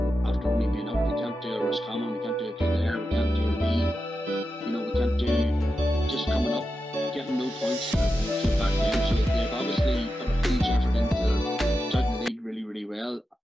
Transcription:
0.00 0.37 B1 loud
0.00 2.60 B2 medium
0.00 0.26 D4 medium
0.00 0.28 B4 medium
0.00 2.58 B4 medium
0.00 2.58 A5 medium
0.00 2.58 D6 medium
0.27 1.93 D4 medium
0.27 0.59 F#4 medium
0.27 1.27 B4 medium
0.45 0.73 B1 medium
0.45 0.90 A3 medium
0.45 0.90 D4 medium
0.45 0.90 F#4 medium
0.45 0.90 B4 medium
0.45 0.55 D5 medium
0.60 1.59 F#4 medium
0.94 1.09 A1 loud
0.94 1.25 A3 medium
0.94 1.25 D4 medium
0.94 1.25 F#4 medium
0.94 1.25 B4 medium
0.94 1.06 E5 medium
1.11 1.22 D5 medium
1.27 1.95 B4 medium
1.60 1.76 A3 medium
1.60 1.76 D4 medium
1.60 1.76 F#4 medium
1.60 1.93 F#4 medium
1.60 1.72 B4 medium
1.60 1.76 B4 medium
1.94 2.93 D4 medium
1.94 2.68 F#4 medium
1.94 2.95 B4 medium
2.27 2.39 B4 medium
2.60 2.89 E2 medium
2.60 5.27 E3 medium
2.60 2.76 G3 medium
2.60 2.76 D4 medium
2.60 2.76 E4 medium
2.60 2.76 B4 loud
2.60 2.73 D5 medium
2.60 5.25 D5 medium
2.60 5.25 G5 medium
2.60 5.25 E6 medium
2.94 4.60 D4 medium
2.94 3.26 E4 medium
2.94 3.93 B4 medium
3.11 3.53 D2 medium
3.11 3.56 G3 medium
3.11 3.56 D4 medium
3.11 3.57 E4 medium
3.11 3.57 B4 medium
3.11 3.23 D5 medium
3.27 4.26 E4 medium
3.60 3.89 E2 loud
3.60 3.91 G3 medium
3.60 3.91 D4 medium
3.60 3.91 E4 medium
3.60 3.91 B4 medium
3.60 3.73 E5 medium
3.78 3.89 D5 medium
3.94 4.61 B4 medium
4.27 4.42 G3 medium
4.27 4.43 D4 medium
4.27 4.43 E4 medium
4.27 4.60 E4 medium
4.27 4.43 B4 medium
4.27 4.40 B4 medium
4.60 5.60 D4 medium
4.60 5.34 E4 medium
4.60 5.35 B4 medium
4.94 5.22 C#2 medium
4.94 5.06 B4 medium
5.27 5.71 D2 loud
5.27 7.93 D3 medium
5.27 5.42 A3 medium
5.27 5.43 D4 medium
5.27 5.43 F#4 medium
5.27 7.91 A4 medium
5.27 5.43 C#5 loud
5.27 5.39 D5 medium
5.27 7.91 F#5 medium
5.27 7.91 A5 medium
5.60 7.26 C#4 medium
5.60 5.93 F#4 medium
5.60 6.59 A4 medium
5.78 6.07 D2 loud
5.78 6.23 A3 medium
5.78 6.23 D4 medium
5.78 6.23 F#4 medium
5.78 6.24 C#5 medium
5.78 5.89 D5 medium
5.94 6.11 E4 medium
6.11 6.93 F#4 medium
6.27 6.42 C#2 medium
6.27 6.58 A3 medium
6.27 6.58 D4 medium
6.27 6.58 F#4 medium
6.27 6.58 C#5 medium
6.27 6.39 E5 medium
6.45 6.56 D5 medium
6.60 7.27 A4 medium
6.60 reverse cymbal medium
6.93 7.09 A3 medium
6.93 7.09 D4 medium
6.93 7.09 F#4 medium
6.93 7.27 F#4 medium
6.93 7.09 C#5 medium
6.93 7.06 C#5 medium
7.27 8.01 C#4 medium
7.27 8.01 F#4 medium
7.27 8.02 A4 medium
7.61 7.73 C#5 medium
7.93 8.22 E1 loud
7.93 10.60 E3 medium
7.93 8.09 G3 loud
7.93 8.09 D4 medium
7.93 8.09 E4 medium
7.93 8.09 B4 loud
7.93 10.58 D5 medium
7.93 8.06 E5 medium
7.93 10.58 G5 medium
7.93 10.58 E6 medium
7.93 kick loud
7.93 downlifter medium
8.27 8.39 D5 medium
8.44 8.87 F#1 medium
8.44 8.90 G3 medium
8.44 8.90 D4 medium
8.44 8.90 E4 medium
8.44 8.90 B4 medium
8.44 8.56 D5 medium
8.44 kick loud
8.60 9.93 D4 medium
8.60 8.93 E4 medium
8.60 9.27 B4 medium
8.78 8.89 E5 medium
8.93 9.22 G1 loud
8.93 9.24 G3 medium
8.93 9.24 D4 medium
8.93 9.24 E4 medium
8.93 9.59 E4 medium
8.93 9.24 B4 medium
8.93 9.06 E5 medium
8.93 snare loud
8.93 clap medium
9.11 kick loud
9.27 9.95 B4 medium
9.27 9.40 E5 medium
9.27 kick medium
9.60 9.76 G3 medium
9.60 9.76 D4 medium
9.60 9.76 E4 medium
9.60 9.93 E4 medium
9.60 9.76 B4 medium
9.78 9.89 D5 medium
9.78 kick medium
9.94 11.27 D4 medium
9.94 10.68 E4 medium
9.94 11.28 B4 medium
10.27 10.56 E1 medium
10.44 snare loud
10.44 clap medium
10.60 11.04 B1 loud
10.60 12.28 B2 medium
10.60 10.76 A3 loud
10.60 10.76 D4 medium
10.60 10.76 F#4 medium
10.60 10.76 B4 loud
10.60 12.28 B4 medium
10.60 10.73 F#5 loud
10.60 12.28 A5 medium
10.60 12.28 D6 medium
10.60 kick loud
10.94 11.06 D5 medium
11.11 11.40 B1 loud
11.11 11.56 A3 medium
11.11 11.56 D4 medium
11.11 11.57 F#4 medium
11.11 11.57 B4 medium
11.11 11.22 E5 medium
11.11 kick loud
11.27 12.28 D4 medium
11.27 11.59 F#4 medium
11.27 11.93 B4 medium
11.45 11.56 F#5 medium
11.60 11.76 A1 loud
11.60 11.91 A3 medium
11.60 11.91 D4 medium
11.60 11.91 F#4 medium
11.60 12.26 F#4 medium
11.60 11.91 B4 medium
11.60 11.73 D5 medium
11.60 snare loud
11.60 clap loud
11.94 12.28 B4 medium
11.94 12.06 F#5 medium
11.94 kick medium

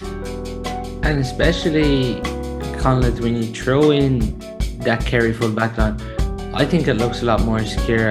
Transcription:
0.00 1.79 E1 medium
0.00 0.22 G3 medium
0.00 0.99 D4 soft
0.00 1.00 F#4 medium
0.00 0.24 G4 medium
0.04 0.24 G4 medium
0.04 0.25 D5 medium
0.04 0.25 F#5 medium
0.04 closed hi-hat soft
0.22 1.39 B3 medium
0.22 1.46 B4 medium
0.22 muted clean electric guitar stroke soft
0.22 closed hi-hat medium
0.22 muted conga soft
0.44 muted clean electric guitar stroke soft
0.44 closed hi-hat medium
0.64 0.86 G4 medium
0.64 0.86 D5 medium
0.64 0.86 F#5 medium
0.64 cross-stick medium
0.64 closed hi-hat medium
0.64 muted conga soft
0.64 high conga soft
0.84 closed hi-hat soft
1.03 muted clean electric guitar stroke soft
1.03 kick medium
1.03 closed hi-hat medium
1.03 muted conga soft
1.03 high conga medium
1.03 low conga medium
1.23 1.41 G4 soft
1.23 1.40 D5 soft
1.23 1.40 F#5 soft
1.23 closed hi-hat medium
1.42 1.80 C#4 medium
1.42 1.83 C#5 medium
1.42 muted clean electric guitar stroke soft
1.42 kick medium
1.42 closed hi-hat medium
1.42 muted conga soft
1.42 high conga medium
1.61 1.80 G4 soft
1.61 1.81 D5 medium
1.61 1.81 F#5 medium
1.61 closed hi-hat soft
1.81 2.13 F#1 medium
1.81 2.21 B3 medium
1.81 2.64 B4 loud
1.81 muted clean electric guitar stroke soft
1.81 kick medium
1.81 closed hi-hat medium
1.81 muted conga soft
1.81 high conga medium
2.02 muted clean electric guitar stroke soft
2.02 cross-stick soft
2.02 closed hi-hat medium
2.21 2.83 C#2 medium
2.21 2.98 B3 soft
2.21 2.98 D#4 soft
2.21 2.92 F4 medium
2.21 muted clean electric guitar stroke soft
2.21 cross-stick loud
2.21 closed hi-hat medium
2.21 muted conga soft
2.21 high conga medium
2.43 closed hi-hat soft
2.61 2.93 G#3 medium
2.61 2.95 G#4 medium
2.61 2.79 G#4 medium
2.61 2.79 B4 medium
2.61 2.79 F5 medium
2.61 closed hi-hat medium
2.61 muted conga soft
2.61 low conga medium
2.81 muted clean electric guitar stroke soft
2.81 kick medium
2.81 closed hi-hat soft
2.94 3.01 F4 medium
3.01 3.32 F#1 medium
3.01 4.57 F#3 medium
3.01 4.17 A3 medium
3.01 4.17 C#4 soft
3.01 4.17 E4 medium
3.01 4.56 F#4 medium
3.01 muted clean electric guitar stroke soft
3.01 kick loud
3.01 closed hi-hat medium
3.01 muted conga soft
3.21 3.39 E4 medium
3.21 3.40 A4 medium
3.21 3.40 C#5 medium
3.21 closed hi-hat soft
3.40 muted clean electric guitar stroke soft
3.40 closed hi-hat medium
3.61 3.76 A1 medium
3.61 muted clean electric guitar stroke soft
3.61 closed hi-hat medium
3.80 4.02 E4 medium
3.80 4.02 A4 medium
3.80 4.03 E5 medium
3.80 muted fingered electric bass stroke soft
3.80 cross-stick medium
3.80 closed hi-hat medium
3.80 muted conga soft
3.80 high conga soft
4.00 4.31 C#2 medium
4.00 closed hi-hat soft
4.20 muted clean electric guitar stroke soft
4.20 kick medium
4.20 closed hi-hat medium
4.20 high conga medium
4.20 low conga medium
4.40 4.58 E4 soft
4.40 4.57 A4 soft
4.40 4.57 E5 soft
4.40 closed hi-hat medium
4.60 muted clean electric guitar stroke soft
4.60 kick medium
4.60 closed hi-hat medium
4.60 muted conga soft
4.60 high conga medium
4.80 4.98 E4 medium
4.80 4.99 A4 medium
4.80 5.00 E5 medium
4.80 muted fingered electric bass stroke soft
4.80 closed hi-hat soft
4.99 5.31 B1 medium
4.99 muted clean electric guitar stroke soft
4.99 kick medium
4.99 closed hi-hat medium
4.99 muted conga soft
4.99 high conga medium
5.20 muted clean electric guitar stroke soft
5.20 cross-stick soft
5.20 closed hi-hat medium
5.39 muted clean electric guitar stroke soft
5.39 cross-stick loud
5.39 closed hi-hat medium
5.39 muted conga soft
5.39 high conga medium
5.59 muted clean electric guitar stroke soft
5.59 closed hi-hat soft
5.79 6.10 B1 medium
5.79 kick medium
5.79 closed hi-hat medium
5.79 muted conga soft
5.79 low conga medium
5.98 6.22 E4 medium
5.98 6.18 A4 medium
5.98 6.19 C#5 medium
5.98 closed hi-hat soft
6.18 8.09 E1 medium
6.18 6.56 G3 medium
6.18 6.59 G4 medium
6.18 muted clean electric guitar stroke soft
6.18 kick loud
6.18 closed hi-hat medium
6.18 muted conga soft
6.38 6.57 G4 soft
6.38 6.58 D5 medium
6.38 6.58 F#5 medium
6.38 closed hi-hat soft
6.58 7.74 B3 medium
6.58 7.81 B4 medium
6.58 muted clean electric guitar stroke soft
6.58 closed hi-hat medium
6.58 muted conga soft
6.78 muted clean electric guitar stroke soft
6.78 closed hi-hat soft
6.98 7.20 G4 medium
6.98 7.20 D5 medium
6.98 7.20 F#5 medium
6.98 cross-stick medium
6.98 closed hi-hat medium
6.98 high conga soft
7.18 closed hi-hat soft
7.37 7.90 G3 soft
7.37 7.91 D4 soft
7.37 7.91 F#4 medium
7.37 muted clean electric guitar stroke soft
7.37 kick medium
7.37 closed hi-hat medium
7.37 muted conga soft
7.37 high conga medium
7.37 low conga medium
7.58 7.76 G4 soft
7.58 7.75 D5 soft
7.58 7.75 F#5 soft
7.58 closed hi-hat soft
7.77 7.96 C#4 medium
7.77 7.96 C#5 loud
7.77 muted clean electric guitar stroke soft
7.77 kick medium
7.77 closed hi-hat medium
7.77 muted conga soft
7.77 high conga medium
7.97 8.09 G4 soft
7.97 8.09 D5 medium
7.97 8.09 F#5 medium
7.97 closed hi-hat soft

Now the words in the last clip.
And especially, Conleith, when you throw in that Kerry full back line, I think it looks a lot more secure.